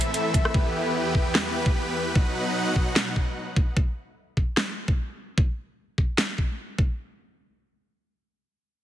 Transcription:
Already playing: A2 E3 C4 A4 E5 B5
0.01 closed hi-hat
0.14 closed hi-hat
0.34 kick, closed hi-hat
0.45 cross-stick
0.54 E2 B3 G4 B4, kick
1.15 kick
1.35 snare
1.66 kick
2.15 B2 F#3 D#4 F#5, kick
2.76 kick
2.96 snare
3.16 kick
3.56 kick
3.77 kick
4.37 kick
4.57 snare
4.88 kick
5.38 kick
5.98 kick
6.18 snare
6.38 kick
6.79 kick

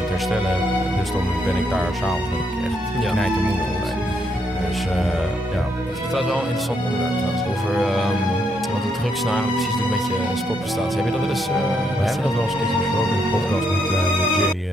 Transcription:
Already playing: B1 D#3 F#4 B4 D#5
0.12 F#3 F#4 F#5
0.60 E4
1.05 B3 D#4 G#4 B5
1.91 A#3 F#4 A#5
2.32 B3 B5
2.52 A#3 A#5
2.72 B1 A3 F#4 A5
3.15 E4
3.55 D#4 F#4
3.94 G#3 G#4 G#5
4.33 F#3 D#4 A4 F#5
5.12 D#3 F#4 D#5
5.17 B4
5.56 D#4
5.92 E1 E3 E4 E5
6.33 C#4
6.71 F#3 B3 G#4 F#5
7.11 C#5
7.48 G#3 E4 B4 G#5
7.89 D#4
8.29 C#4 A#4
8.68 A#3 G#4 A#5
9.07 E1 B3 G4 B5
9.84 B4
10.24 F#3 F#5
10.64 G3 E4 C#5 G5
11.04 B4
11.43 G1 D#4
12.20 F#1 A#3 C#4 A#4 A#5
13.05 F#4 A#4
13.49 D#4 E4 D#6
13.90 D#4 F#4
14.31 C#4

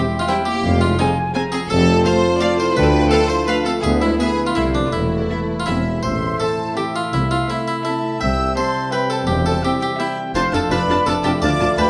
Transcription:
Already playing: E3 C4 G4 C5 E5
0.01 G5
0.10 C6
0.18 G#3 F4 G5
0.26 G3 C4 E4 G4 C5 G5
0.37 G4
0.45 A#3 E4 G4
0.54 C4
0.62 F1 F2 F3 F5
0.71 C4
0.80 G#3 F4 G#4
0.89 C5
0.98 G3 C4 D#4 G#4 C5 G#5
1.07 G#5
1.15 C6
1.24 G#5
1.33 C4 G#4 C5 G#5 A#5
1.37 C4
1.41 G#4
1.50 C4 F4 G#4
1.60 C4
1.68 F1 F2 F3 C4 F4 A4 A5
1.77 F4
1.87 A4
1.95 C5
2.05 A3 F4 C5 F5
2.13 A5
2.31 A5
2.40 A3 F4 C5 D5 F5
2.49 A4
2.58 C4 E4 C5
2.67 F4
2.75 D2 D3 A3 D4 B4 G5
2.82 B3 A4
2.90 B4
2.94 F4
3.02 A4
3.10 A3 D4 A4 B4 F5
3.20 F5
3.28 E4 C5 A5
3.38 F5
3.46 A3 D4 B4 F5
3.56 F4
3.64 A3 C4 A4
3.75 B3
3.82 D2 D3 B3 E4 G#4 E5
3.93 B3
4.01 G#3 E4
4.10 B4
4.19 B3 E4 G#4 B4 E5
4.28 E5
4.45 A3 F4 E5
4.55 C2 C3 A3 C4 E4 A4 C5 E5
4.65 C4
4.73 F3 D4 E4
4.83 F4 A4
4.92 E1 E2 E3 A3 E4 B4
5.02 E4
5.11 A4
5.21 B4
5.29 B3 A4 E5
5.40 A5
5.50 A3 B5
5.58 F4 A5
5.66 E1 E2 E3 B3 C4 E4 G#4 E5
5.78 E4
5.86 G#4
5.96 B3 B4
6.03 A1 A2 A3 E4 C5 E5 C6
6.25 E4
6.40 E3 C4 A4 C5 E5 A5
6.60 C4
6.76 E3 C4 G4 A4 E5 G5
6.95 E4 F4 F5
7.12 C2 C3 E4 E5
7.31 E4 F4 F5
7.49 A3 C4 E4 A4 E5
7.67 C4 E4 E5
7.84 A3 C4 E4 A4 E5 A5
8.04 E4
8.20 C2 C3 G3 C4 E5 G5 E6
8.39 G4
8.56 G3 C4 G4 C5 E5 A5 C6
8.76 C4
8.91 G3 C4 G4 B4 E5 G5 B5
9.10 G4 A4 A5
9.27 E1 E2 E3 G4 G5
9.46 G4 A4 A5
9.63 C4 E4 G4 E5 G5
9.81 G4 G5
9.98 C4 E4 G4 E5 G5
10.34 F1 F2 F3 A3 D4 F4 C5 F5 A5 C6
10.51 F1 F2 D4 F4 A4 A5
10.70 F1 F2 C4 D4 F4 B4 D5 A5 B5
10.88 F1 F2 D4 F4 A5
11.06 F1 F2 C4 D4 F4 A4 A5
11.23 F1 F2 D4 F4 G4 G5 A5
11.41 D2 D3 D4 F4 D5 F5 A5 D6
11.60 D2 D4 F4 A5
11.77 D2 A3 D4 F4 B4 G5 A5 B5

